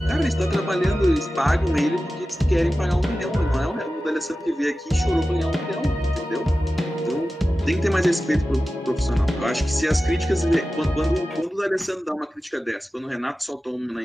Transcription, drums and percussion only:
0.09 snare, closed hi-hat
0.22 closed hi-hat
0.41 closed hi-hat
0.53 snare, closed hi-hat
0.73 closed hi-hat
0.84 kick, closed hi-hat
1.04 closed hi-hat
1.16 closed hi-hat
1.35 closed hi-hat
1.46 kick, closed hi-hat
1.67 closed hi-hat
1.78 snare, closed hi-hat
1.98 closed hi-hat
2.10 closed hi-hat
2.29 closed hi-hat
2.40 kick, closed hi-hat
2.59 snare, closed hi-hat
2.72 closed hi-hat
2.91 kick, closed hi-hat
3.03 snare, closed hi-hat
3.23 closed hi-hat
3.34 kick, closed hi-hat
3.54 closed hi-hat
4.90 kick, closed hi-hat
5.09 snare, closed hi-hat
5.22 closed hi-hat
5.41 closed hi-hat
5.53 snare, closed hi-hat
5.73 closed hi-hat
5.84 kick, closed hi-hat
6.04 closed hi-hat
6.16 closed hi-hat
6.35 closed hi-hat
6.46 kick, closed hi-hat
6.67 closed hi-hat
6.78 snare, closed hi-hat
6.98 closed hi-hat
7.10 closed hi-hat
7.30 closed hi-hat
7.41 kick, closed hi-hat
7.59 snare, closed hi-hat
7.72 closed hi-hat
7.92 closed hi-hat
8.03 snare, closed hi-hat
8.23 closed hi-hat
8.34 kick, closed hi-hat
8.54 closed hi-hat
8.66 closed hi-hat
8.86 closed hi-hat
8.99 closed hi-hat
9.16 kick, closed hi-hat
9.28 snare, closed hi-hat
9.48 closed hi-hat
9.60 closed hi-hat
9.80 closed hi-hat
9.91 kick, closed hi-hat
10.09 snare, closed hi-hat
10.22 closed hi-hat
10.41 closed hi-hat
10.53 snare, closed hi-hat
10.73 closed hi-hat
10.84 kick, closed hi-hat
11.04 closed hi-hat
11.16 closed hi-hat
11.36 closed hi-hat

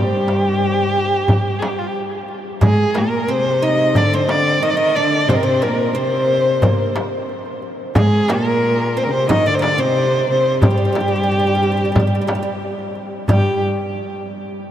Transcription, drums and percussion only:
0.28 darbuka tek
0.45 darbuka ka
1.28 darbuka dum, frame drum
1.62 darbuka tek, frame drum
1.79 darbuka ka
1.95 darbuka ka
2.12 darbuka ka
2.28 darbuka ka
2.61 darbuka dum, frame drum
2.95 darbuka tek, frame drum
3.45 darbuka ka
3.62 darbuka ka
3.95 frame drum, darbuka dum
4.29 darbuka tek, frame drum
4.62 darbuka ka
4.79 darbuka ka
4.95 darbuka ka
5.29 darbuka dum, frame drum
5.63 frame drum
5.79 darbuka ka
6.12 darbuka ka
6.29 darbuka ka
6.62 darbuka dum, frame drum
6.96 darbuka tek, frame drum
7.29 darbuka ka
7.46 darbuka ka
7.62 darbuka ka
7.95 darbuka dum, frame drum
8.28 darbuka tek, frame drum
8.46 darbuka ka
8.79 darbuka ka
8.96 darbuka ka
9.30 darbuka dum, frame drum
9.62 darbuka tek, frame drum
9.96 darbuka ka
10.13 darbuka ka
10.29 darbuka ka
10.62 darbuka dum, frame drum
10.95 darbuka tek, frame drum
11.12 darbuka ka
11.46 darbuka ka
11.62 darbuka ka
11.96 darbuka dum, frame drum
12.28 darbuka tek, frame drum
12.46 darbuka ka
12.62 darbuka ka
12.79 darbuka ka
12.95 darbuka ka
13.28 darbuka dum, frame drum

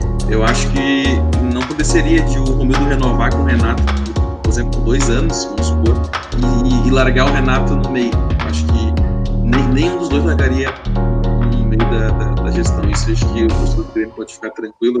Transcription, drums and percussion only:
0.20 closed hi-hat, shaker
0.48 clap, closed hi-hat
0.66 closed hi-hat
0.76 closed hi-hat
1.05 snare, closed hi-hat
1.33 kick, snare, closed hi-hat, shaker
1.51 closed hi-hat
1.62 clap, closed hi-hat
1.71 closed hi-hat
1.80 closed hi-hat
1.90 closed hi-hat
2.18 closed hi-hat
2.46 closed hi-hat, shaker
2.74 clap, snare, closed hi-hat
2.93 closed hi-hat
2.99 closed hi-hat
3.03 closed hi-hat
3.31 closed hi-hat
3.49 snare
3.51 snare
3.54 snare
3.56 snare
3.58 kick, snare, closed hi-hat, shaker
3.78 kick, snare, closed hi-hat
3.88 clap, closed hi-hat
3.97 closed hi-hat
4.06 closed hi-hat
4.16 kick, closed hi-hat
4.44 kick, closed hi-hat
4.73 closed hi-hat, shaker
5.01 clap, closed hi-hat
5.19 closed hi-hat
5.30 closed hi-hat
5.58 snare, closed hi-hat
5.86 kick, snare, closed hi-hat, shaker
5.95 shaker
6.04 closed hi-hat, shaker
6.14 clap, closed hi-hat
6.23 closed hi-hat
6.32 closed hi-hat
6.42 closed hi-hat
6.71 closed hi-hat
6.99 closed hi-hat, shaker
7.27 clap, snare, closed hi-hat
7.45 closed hi-hat
7.55 closed hi-hat
7.84 closed hi-hat
8.02 snare
8.12 kick, closed hi-hat, shaker
8.30 kick, snare, closed hi-hat
8.40 clap, closed hi-hat
8.50 closed hi-hat
8.58 closed hi-hat
8.69 kick, closed hi-hat
8.97 kick, closed hi-hat
9.26 closed hi-hat, shaker
9.54 clap, closed hi-hat
9.72 closed hi-hat
9.82 closed hi-hat
10.11 snare, closed hi-hat
10.39 kick, snare, closed hi-hat, shaker
10.57 closed hi-hat
10.67 clap, closed hi-hat
10.76 closed hi-hat
10.85 closed hi-hat
10.95 closed hi-hat
11.24 closed hi-hat
11.42 clap
11.52 closed hi-hat, shaker
11.80 clap, snare, closed hi-hat
11.98 closed hi-hat
12.09 kick, closed hi-hat
12.37 closed hi-hat
12.55 snare
12.65 kick, closed hi-hat, shaker
12.83 kick, snare, closed hi-hat
12.93 clap, closed hi-hat
13.03 closed hi-hat
13.12 closed hi-hat
13.17 closed hi-hat
13.20 kick, closed hi-hat
13.22 closed hi-hat
13.50 snare, floor tom, crash

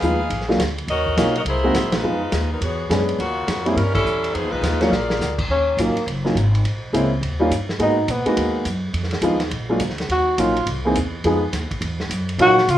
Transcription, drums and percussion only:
0.02 hi-hat pedal
0.30 ride
0.41 snare
0.50 snare
0.60 snare, hi-hat pedal, ride
0.78 ride
0.88 ride
1.06 kick
1.17 snare, hi-hat pedal, ride
1.36 ride
1.46 ride
1.75 snare, hi-hat pedal, ride
1.92 snare, ride
2.32 snare, hi-hat pedal, ride
2.62 ride
2.91 snare, hi-hat pedal, ride
3.09 ride
3.20 ride
3.48 snare, hi-hat pedal, ride
3.66 ride
3.77 ride
3.95 kick, crash
4.06 hi-hat pedal
4.24 ride
4.35 ride
4.63 snare, hi-hat pedal, ride
4.81 snare, ride
4.92 snare
5.10 snare
5.21 snare, hi-hat pedal
5.38 kick, crash
5.78 hi-hat pedal, ride
5.97 ride
6.08 ride
6.26 snare
6.37 hi-hat pedal, ride
6.55 ride
6.65 ride
6.94 hi-hat pedal, ride
7.23 ride
7.51 hi-hat pedal, ride
7.69 snare
7.80 ride
8.08 hi-hat pedal, ride
8.26 ride
8.37 ride
8.65 hi-hat pedal, ride
8.94 ride
9.03 snare
9.11 snare, ride
9.22 hi-hat pedal, ride
9.40 snare, ride
9.51 ride
9.80 hi-hat pedal, ride
9.90 snare
9.98 snare, ride
10.09 ride
10.38 hi-hat pedal, ride
10.57 ride
10.67 ride
10.95 hi-hat pedal, ride
11.24 ride
11.53 snare, hi-hat pedal, ride
11.71 kick, ride
11.82 ride
12.00 snare
12.11 hi-hat pedal, ride
12.29 ride
12.39 ride
12.58 snare
12.69 hi-hat pedal, ride

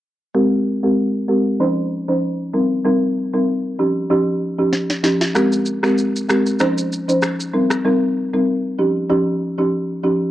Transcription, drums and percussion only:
4.73 snare
4.90 snare
5.04 snare
5.21 snare
5.35 finger snap, cross-stick, shaker
5.52 shaker
5.66 shaker
5.83 finger snap, cross-stick, shaker
5.98 shaker
6.16 shaker
6.29 finger snap, cross-stick, shaker
6.46 shaker
6.59 finger snap, cross-stick, shaker
6.78 shaker
6.93 shaker
7.09 shaker
7.22 finger snap, cross-stick, shaker
7.40 shaker
7.70 finger snap, cross-stick, shaker

